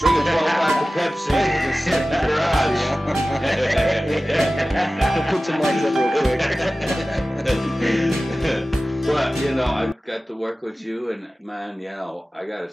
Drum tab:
HH |x---x---x---x---|x---x---x---x---|x---x---x---x---|x---x---x---x---|
SD |----o-------o---|----o-------o---|--o-oo------o---|----o-------o---|
BD |o-------o-----o-|o-------o-----o-|o-------o-----o-|o-----o-o-----o-|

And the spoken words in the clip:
Bring a 12 pack of Pepsi. We'll just sit in the garage. Put some lights up real quick. but you know, I got to work with you, and man, you know, I gotta